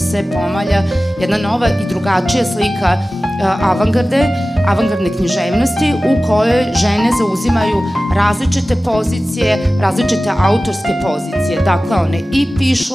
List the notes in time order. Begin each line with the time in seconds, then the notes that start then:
Already playing: F2 C3 F3 A#3 D#4 D5
0.19 C3 F3 A#3 D#4
0.31 F2 D#5
0.67 F2 D5
0.91 F2 C5
1.17 C3 F3 A#3 D#4, muted upright bass stroke
1.31 F#2
1.65 G2 C3 F3 A#3 D4 D5
1.90 G2
2.14 C3 F3 A#3 F4
2.26 G2 F5
2.61 G2 G5
2.86 G2
3.11 C3 F3 A#3 F4, muted upright bass stroke
3.24 F2 G#5
3.59 F#2 C3 F3 A#3 D#4 D#5
3.84 F#2
4.08 C3 F3 A#3 C4
4.21 F#2 F5
4.56 F#2 D#5
4.81 F#2 C#5
5.06 C3 A#3 F4 F#4, muted upright bass stroke
5.19 F#3
5.29 D#5
5.53 E2 F5
5.76 F2 C3 F3 A#3 D#4 G5
6.02 C3 F3 A#3 D#4 D#5
6.16 F2
6.50 F2 F5
6.75 F2 G5
6.98 C3 F3 A#3 D#4 A#5, muted upright bass stroke
7.12 F3 C6
7.48 F2 C3 F3 A#3 D#4 G#5
7.61 A#5
7.72 F2
7.95 C3 F3 A#3 D4 C6
8.10 F2
8.45 F2
8.68 F2
8.93 C3 F3 A#3 D#4, muted upright bass stroke
9.06 F2
9.41 G2 D3 G3 C4 F4 C5
9.65 G2
9.89 D3 G3 C4 F4
10.01 G2 D#5
10.38 G2
10.44 G5
10.62 G2
10.85 D3 G3 C4 F4 F5, muted upright bass stroke
11.00 G3
11.33 F#2 D#3 G#3 C#4 F4 D#5
11.57 F#2 C#5
11.82 D#3 G#3 C#4 F4
11.97 F#2
12.32 F#2
12.56 F#2
12.80 D#3 F4